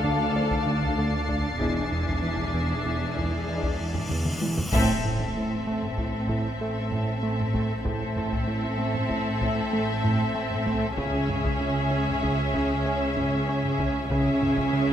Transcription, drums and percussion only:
0.04 taiko medium
0.51 taiko medium
0.82 taiko medium
1.29 taiko medium
1.60 taiko medium
2.07 taiko medium
2.38 taiko medium
3.16 taiko medium
3.63 taiko medium
3.94 taiko low-mid medium
4.09 taiko mid medium
4.25 taiko mid medium
4.42 taiko high medium
4.57 taiko low medium
4.72 taiko medium
5.04 taiko low-mid soft
5.19 taiko medium
5.82 taiko low-mid soft
5.97 taiko medium
6.29 taiko medium
6.91 taiko low-mid soft
7.39 taiko low-mid soft
7.54 taiko medium
7.85 taiko medium
8.17 taiko low-mid medium
8.32 taiko medium
8.95 taiko low-mid soft
9.10 taiko medium
9.41 taiko medium
10.04 taiko low-mid soft
10.51 taiko low-mid soft
10.66 taiko medium
10.97 taiko medium
11.29 taiko low-mid medium
11.45 taiko medium
12.08 taiko low-mid soft
12.23 taiko medium
12.54 taiko medium
13.17 taiko low-mid soft
13.64 taiko low-mid soft
13.79 taiko medium
14.10 taiko medium
14.42 taiko low-mid medium
14.57 taiko medium

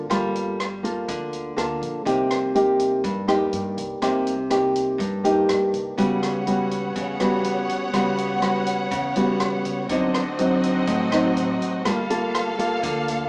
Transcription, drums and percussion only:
0.11 kick medium
0.11 cross-stick medium
0.11 closed hi-hat medium
0.35 closed hi-hat soft
0.60 cross-stick medium
0.60 closed hi-hat soft
0.84 kick soft
0.84 closed hi-hat soft
1.08 kick medium
1.08 closed hi-hat medium
1.33 closed hi-hat soft
1.58 cross-stick medium
1.58 closed hi-hat soft
1.82 kick soft
1.82 closed hi-hat soft
2.06 kick medium
2.06 closed hi-hat soft
2.31 cross-stick medium
2.31 closed hi-hat soft
2.55 closed hi-hat soft
2.79 kick soft
2.79 closed hi-hat soft
3.04 kick medium
3.04 closed hi-hat medium
3.28 cross-stick medium
3.28 closed hi-hat soft
3.53 closed hi-hat soft
3.77 kick soft
3.77 closed hi-hat soft
4.02 kick medium
4.02 cross-stick medium
4.02 closed hi-hat medium
4.27 closed hi-hat soft
4.51 cross-stick medium
4.51 closed hi-hat soft
4.75 kick soft
4.75 closed hi-hat soft
5.00 kick medium
5.00 closed hi-hat medium
5.25 closed hi-hat soft
5.49 cross-stick medium
5.49 closed hi-hat soft
5.74 kick soft
5.74 closed hi-hat soft
5.98 kick medium
5.98 closed hi-hat medium
6.23 cross-stick medium
6.23 closed hi-hat soft
6.47 closed hi-hat soft
6.71 kick soft
6.71 closed hi-hat soft
6.96 kick medium
6.96 closed hi-hat medium
7.20 cross-stick medium
7.20 closed hi-hat soft
7.44 closed hi-hat soft
7.69 kick soft
7.69 closed hi-hat soft
7.94 kick medium
7.94 cross-stick medium
7.94 closed hi-hat medium
8.18 closed hi-hat soft
8.42 cross-stick medium
8.42 closed hi-hat soft
8.66 kick soft
8.66 closed hi-hat soft
8.91 kick medium
8.91 closed hi-hat medium
9.16 closed hi-hat soft
9.40 cross-stick medium
9.40 closed hi-hat soft
9.65 kick soft
9.65 closed hi-hat soft
9.89 kick medium
9.89 closed hi-hat medium
10.14 cross-stick medium
10.14 closed hi-hat soft
10.39 closed hi-hat soft
10.63 kick soft
10.63 closed hi-hat soft
10.87 kick medium
10.87 closed hi-hat medium
11.12 cross-stick medium
11.12 closed hi-hat soft
11.37 closed hi-hat soft
11.61 kick soft
11.61 closed hi-hat soft
11.85 kick medium
11.85 cross-stick medium
11.85 closed hi-hat medium
12.10 closed hi-hat soft
12.35 cross-stick medium
12.35 closed hi-hat soft
12.59 kick soft
12.59 closed hi-hat soft
12.83 kick medium
12.83 closed hi-hat medium
13.08 closed hi-hat soft

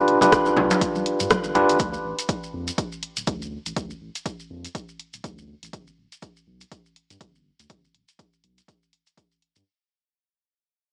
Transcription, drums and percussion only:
0.08 closed hi-hat soft
0.21 closed hi-hat soft
0.21 high conga medium
0.21 djembe tone medium
0.21 low conga loud
0.21 maracas medium
0.32 kick loud
0.32 cross-stick loud
0.32 closed hi-hat medium
0.32 muted conga soft
0.32 maracas medium
0.46 djembe tone medium
0.46 maracas soft
0.56 djembe slap medium
0.56 djembe tone medium
0.56 high conga medium
0.56 djembe bass medium
0.56 low conga loud
0.70 closed hi-hat soft
0.70 muted conga soft
0.70 djembe slap medium
0.70 high conga loud
0.70 maracas medium
0.81 kick loud
0.81 closed hi-hat soft
0.81 maracas medium
0.95 high conga medium
0.95 maracas soft
1.06 closed hi-hat medium
1.20 closed hi-hat soft
1.20 muted conga soft
1.20 maracas medium
1.30 kick loud
1.30 cross-stick loud
1.30 closed hi-hat medium
1.30 high conga loud
1.30 maracas medium
1.44 maracas soft
1.55 closed hi-hat soft
1.55 muted conga medium
1.55 djembe slap medium
1.55 djembe bass medium
1.69 closed hi-hat soft
1.69 maracas medium
1.79 kick loud
1.79 closed hi-hat medium
1.79 maracas medium
1.94 maracas soft
2.19 closed hi-hat soft
2.19 maracas medium
2.29 kick loud
2.29 closed hi-hat medium
2.29 maracas medium
2.43 maracas soft
2.68 closed hi-hat soft
2.68 maracas medium
2.78 kick loud
2.78 closed hi-hat soft
2.78 maracas medium
2.92 maracas soft
3.03 closed hi-hat soft
3.17 closed hi-hat soft
3.17 maracas medium
3.27 kick loud
3.27 closed hi-hat medium
3.27 maracas medium
3.42 maracas soft
3.66 closed hi-hat soft
3.66 maracas medium
3.76 kick loud
3.76 closed hi-hat medium
3.76 maracas medium
3.90 maracas soft
4.15 closed hi-hat soft
4.15 maracas medium
4.26 kick loud
4.26 closed hi-hat medium
4.26 maracas medium
4.40 maracas soft
4.65 closed hi-hat soft
4.65 maracas medium
4.75 kick loud
4.75 closed hi-hat medium
4.75 maracas medium
4.89 maracas soft
5.00 closed hi-hat soft
5.13 closed hi-hat soft
5.13 maracas medium
5.24 kick loud
5.24 closed hi-hat medium
5.24 maracas medium
5.38 maracas soft
5.63 closed hi-hat soft
5.63 maracas medium
5.73 kick loud
5.73 closed hi-hat medium
5.73 maracas medium
5.87 maracas soft
6.12 closed hi-hat soft
6.12 maracas medium
6.22 kick loud
6.22 closed hi-hat medium
6.22 maracas medium
6.37 maracas soft
6.61 closed hi-hat soft
6.61 maracas medium
6.72 kick loud
6.72 closed hi-hat medium
6.72 maracas medium
6.86 maracas soft
6.96 closed hi-hat soft
7.10 closed hi-hat soft
7.10 maracas medium
7.21 kick loud
7.21 closed hi-hat medium
7.21 maracas medium
7.35 maracas soft
7.60 closed hi-hat soft
7.60 maracas medium
7.70 kick loud
7.70 closed hi-hat medium
7.70 maracas medium
7.85 maracas soft
7.95 closed hi-hat soft
8.08 closed hi-hat soft
8.08 maracas medium
8.19 kick loud
8.19 closed hi-hat medium
8.19 maracas medium
8.33 maracas soft
8.44 closed hi-hat soft
8.58 closed hi-hat soft
8.58 maracas medium
8.68 kick loud
8.68 closed hi-hat medium
8.68 maracas medium
8.83 maracas soft
8.93 closed hi-hat medium
9.07 closed hi-hat soft
9.07 maracas medium
9.17 kick loud
9.17 closed hi-hat medium
9.17 maracas medium
9.32 maracas soft
9.42 closed hi-hat soft
9.56 closed hi-hat soft
9.56 maracas medium

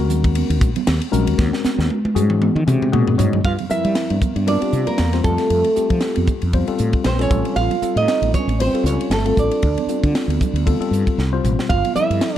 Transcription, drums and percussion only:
0.10 hi-hat pedal medium
0.10 low conga medium
0.24 kick medium
0.24 ride medium
0.35 ride medium
0.35 high conga medium
0.50 ride medium
0.61 kick medium
0.61 hi-hat pedal medium
0.76 ride medium
0.76 high conga medium
0.76 low conga medium
0.87 snare loud
0.87 ride medium
1.01 ride medium
1.13 hi-hat pedal medium
1.13 low conga medium
1.27 ride medium
1.39 kick loud
1.39 snare medium
1.53 snare medium
1.64 snare medium
1.64 hi-hat pedal medium
1.64 high conga medium
1.80 snare medium
1.90 high tom medium
2.05 high tom medium
2.16 hi-hat pedal medium
2.16 high tom medium
2.16 low conga medium
2.30 mid tom medium
2.42 mid tom medium
2.42 high conga medium
2.56 mid tom medium
2.68 hi-hat pedal medium
2.68 mid tom medium
2.82 mid tom medium
2.82 high conga medium
2.93 mid tom loud
2.93 high conga medium
3.07 floor tom medium
3.07 high conga medium
3.19 floor tom medium
3.19 hi-hat pedal medium
3.19 low conga medium
3.33 floor tom medium
3.33 low conga medium
3.45 kick medium
3.45 ride medium
3.58 ride medium
3.58 high conga medium
3.58 low conga medium
3.70 hi-hat pedal medium
3.85 ride medium
3.95 snare medium
3.95 ride medium
4.10 ride medium
4.10 high conga medium
4.22 kick medium
4.22 hi-hat pedal medium
4.22 high conga medium
4.22 low conga medium
4.36 ride soft
4.36 high conga medium
4.47 ride medium
4.47 high conga medium
4.62 ride medium
4.73 hi-hat pedal medium
4.87 ride soft
4.98 snare loud
4.98 ride medium
5.13 snare soft
5.13 ride medium
5.24 kick medium
5.24 hi-hat pedal medium
5.24 low conga medium
5.38 snare soft
5.38 ride medium
5.50 ride medium
5.64 ride medium
5.64 low conga soft
5.76 hi-hat pedal medium
5.90 kick medium
5.90 ride medium
6.01 snare medium
6.01 ride medium
6.16 ride medium
6.16 high conga medium
6.27 kick medium
6.27 hi-hat pedal medium
6.27 high conga soft
6.27 low conga medium
6.42 ride soft
6.42 high conga medium
6.53 kick medium
6.53 ride medium
6.53 high conga medium
6.67 ride soft
6.78 hi-hat pedal medium
6.93 kick medium
6.93 ride soft
7.04 snare loud
7.04 ride medium
7.19 ride soft
7.31 kick loud
7.31 hi-hat pedal medium
7.31 low conga medium
7.45 ride medium
7.56 ride medium
7.71 ride soft
7.71 high conga medium
7.71 low conga soft
7.82 hi-hat pedal medium
7.97 ride medium
8.08 snare medium
8.08 ride medium
8.23 ride medium
8.23 high conga medium
8.34 kick medium
8.34 hi-hat pedal medium
8.34 high conga medium
8.34 low conga medium
8.48 ride soft
8.48 high conga medium
8.60 ride medium
8.60 high conga medium
8.75 ride soft
8.86 hi-hat pedal medium
9.01 ride medium
9.11 snare loud
9.11 ride medium
9.26 ride medium
9.37 kick medium
9.37 hi-hat pedal medium
9.37 low conga medium
9.51 ride medium
9.63 kick medium
9.63 ride medium
9.78 ride medium
9.78 high conga medium
9.78 low conga soft
9.89 hi-hat pedal medium
10.04 kick medium
10.04 ride medium
10.15 snare medium
10.15 ride medium
10.30 ride soft
10.30 high conga medium
10.41 kick medium
10.41 hi-hat pedal medium
10.41 high conga medium
10.41 low conga medium
10.56 ride medium
10.56 high conga medium
10.67 kick medium
10.67 ride medium
10.67 high conga soft
10.82 ride soft
10.93 hi-hat pedal medium
11.07 kick medium
11.07 ride soft
11.19 snare medium
11.45 hi-hat pedal medium
11.45 mid tom medium
11.45 low conga medium
11.59 snare medium
11.70 kick medium
11.70 ride medium
11.84 ride soft
11.84 high conga medium
11.84 low conga soft
11.95 hi-hat pedal medium
12.11 ride medium
12.21 snare medium
12.21 ride medium

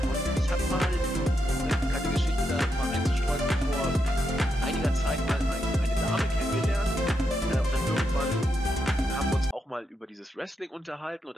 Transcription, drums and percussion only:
0.03 closed hi-hat medium
0.03 percussion blips medium
0.14 open hi-hat loud
0.26 closed hi-hat medium
0.37 kick loud
0.37 closed hi-hat medium
0.48 closed hi-hat medium
0.59 open hi-hat loud
0.70 closed hi-hat medium
0.81 kick loud
0.81 clap loud
0.81 closed hi-hat medium
0.93 closed hi-hat medium
1.04 open hi-hat loud
1.15 closed hi-hat medium
1.26 kick loud
1.26 closed hi-hat medium
1.37 closed hi-hat medium
1.49 open hi-hat loud
1.60 closed hi-hat medium
1.71 kick loud
1.71 clap loud
1.71 closed hi-hat medium
1.82 closed hi-hat soft
1.82 percussion blips medium
1.93 open hi-hat loud
2.05 closed hi-hat soft
2.16 kick loud
2.16 closed hi-hat medium
2.27 closed hi-hat medium
2.38 open hi-hat loud
2.49 closed hi-hat medium
2.61 kick loud
2.61 clap loud
2.61 closed hi-hat medium
2.72 closed hi-hat medium
2.83 open hi-hat loud
2.94 closed hi-hat soft
3.05 kick loud
3.05 closed hi-hat medium
3.17 closed hi-hat medium
3.28 open hi-hat loud
3.39 closed hi-hat medium
3.50 kick loud
3.50 clap loud
3.50 closed hi-hat medium
3.61 closed hi-hat medium
3.61 percussion blips medium
3.73 open hi-hat loud
3.84 closed hi-hat medium
3.95 kick loud
3.95 closed hi-hat medium
4.06 clap soft
4.06 closed hi-hat medium
4.17 open hi-hat loud
4.29 closed hi-hat soft
4.40 kick loud
4.40 clap loud
4.40 closed hi-hat medium
4.51 closed hi-hat medium
4.62 open hi-hat medium
4.73 closed hi-hat medium
4.85 kick loud
4.85 closed hi-hat medium
4.96 closed hi-hat medium
5.07 open hi-hat loud
5.18 closed hi-hat soft
5.29 kick loud
5.29 clap loud
5.29 closed hi-hat medium
5.41 closed hi-hat medium
5.41 percussion blips medium
5.52 open hi-hat loud
5.63 closed hi-hat soft
5.74 kick loud
5.74 closed hi-hat medium
5.85 closed hi-hat medium
5.97 open hi-hat loud
6.08 closed hi-hat medium
6.19 kick loud
6.19 clap loud
6.19 closed hi-hat medium
6.30 closed hi-hat medium
6.41 open hi-hat medium
6.52 closed hi-hat medium
6.64 kick loud
6.64 closed hi-hat medium
6.75 closed hi-hat medium
6.86 open hi-hat loud
6.97 closed hi-hat medium
7.08 kick loud
7.08 clap loud
7.08 closed hi-hat medium
7.20 closed hi-hat medium
7.20 percussion blips medium
7.31 open hi-hat medium
7.42 closed hi-hat medium
7.53 kick loud
7.53 closed hi-hat medium
7.64 closed hi-hat medium
7.76 open hi-hat loud
7.87 closed hi-hat medium
7.98 kick loud
7.98 clap loud
7.98 closed hi-hat medium
8.09 closed hi-hat medium
8.20 open hi-hat medium
8.32 closed hi-hat medium
8.43 kick loud
8.43 closed hi-hat medium
8.54 closed hi-hat medium
8.65 open hi-hat loud
8.76 closed hi-hat medium
8.87 kick loud
8.87 clap loud
8.87 closed hi-hat medium
8.99 closed hi-hat medium
8.99 percussion blips medium
9.10 open hi-hat loud
9.21 closed hi-hat medium
9.32 kick loud
9.32 closed hi-hat medium
9.43 closed hi-hat medium

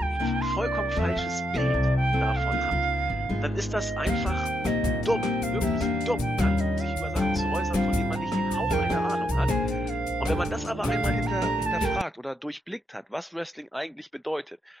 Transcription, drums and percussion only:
4.07 kick medium
4.07 cross-stick soft
4.07 closed hi-hat medium
4.07 shaker medium
4.26 closed hi-hat soft
4.26 shaker soft
4.45 closed hi-hat soft
4.45 shaker medium
4.65 kick soft
4.65 cross-stick medium
4.65 closed hi-hat soft
4.65 shaker medium
4.84 kick medium
4.84 closed hi-hat medium
4.84 shaker medium
5.03 closed hi-hat soft
5.03 shaker soft
5.23 cross-stick medium
5.23 closed hi-hat soft
5.42 kick soft
5.42 closed hi-hat soft
5.42 shaker medium
5.61 kick medium
5.61 closed hi-hat medium
5.61 shaker medium
5.81 cross-stick soft
5.81 closed hi-hat soft
5.81 shaker soft
6.01 closed hi-hat soft
6.19 kick soft
6.19 closed hi-hat soft
6.19 shaker medium
6.38 kick medium
6.38 cross-stick medium
6.38 closed hi-hat medium
6.38 shaker medium
6.57 closed hi-hat soft
6.57 shaker soft
6.78 closed hi-hat soft
6.96 kick soft
6.96 closed hi-hat soft
6.96 shaker medium
7.16 kick medium
7.16 cross-stick soft
7.16 closed hi-hat medium
7.16 shaker medium
7.35 closed hi-hat soft
7.35 shaker soft
7.55 closed hi-hat soft
7.55 shaker medium
7.74 kick soft
7.74 cross-stick medium
7.74 closed hi-hat soft
7.74 shaker medium
7.93 kick medium
7.93 closed hi-hat medium
7.93 shaker medium
8.13 closed hi-hat soft
8.13 shaker soft
8.32 cross-stick medium
8.32 closed hi-hat soft
8.51 kick soft
8.51 closed hi-hat soft
8.51 shaker medium
8.70 kick medium
8.70 closed hi-hat medium
8.70 shaker medium
8.90 cross-stick medium
8.90 closed hi-hat soft
8.90 shaker soft
9.10 closed hi-hat soft
9.29 kick soft
9.29 closed hi-hat soft
9.29 shaker medium
9.48 kick medium
9.48 cross-stick medium
9.48 closed hi-hat medium
9.48 shaker medium
9.68 closed hi-hat soft
9.68 shaker soft
9.87 closed hi-hat soft
10.06 kick soft
10.06 closed hi-hat soft
10.06 shaker medium
10.25 kick medium
10.25 cross-stick medium
10.25 closed hi-hat medium
10.25 shaker medium
10.45 closed hi-hat soft
10.45 shaker soft
10.65 closed hi-hat soft
10.84 kick soft
10.84 cross-stick medium
10.84 closed hi-hat soft
10.84 shaker medium
11.04 kick medium
11.04 closed hi-hat medium
11.04 shaker medium
11.22 closed hi-hat soft
11.22 shaker soft
11.42 cross-stick medium
11.42 closed hi-hat soft
11.62 kick soft
11.62 closed hi-hat soft
11.62 shaker soft
11.81 kick medium
11.81 closed hi-hat soft
11.81 shaker medium

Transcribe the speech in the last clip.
ein vollkommen falsches Bild davon hat, dann ist das einfach dumm, wirklich dumm, dann sich über Sachen zu äußern, von denen man nicht den Hauch einer Ahnung hat. Und wenn man das aber einmal hinter, hinterfragt oder durchblickt hat, was Wrestling eigentlich bedeutet,